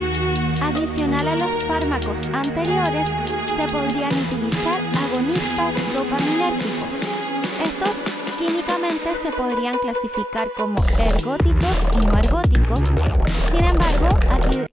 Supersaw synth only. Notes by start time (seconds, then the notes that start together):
Already playing: D#2 D#3 A#3 F#4
4.10 E2 E3 B3 G#4
10.77 D#3 D#4 F#4 A#4